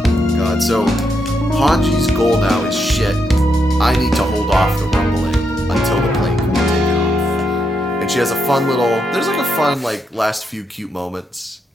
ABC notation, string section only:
X:1
M:4/4
L:1/8
Q:"Swing 16ths" 1/4=74
K:Ebm
V:1 name="String section"
[ff']2 [^c^c']2 [ee']4 | [cc']4 [Bb]2 [Aa]2 | [Fda]8 |]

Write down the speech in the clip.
God, so Hanji's goal now is shit. I need to hold off the rumbling until the plane can get taken off. And she has a fun little there's like a fun like last few cute moments.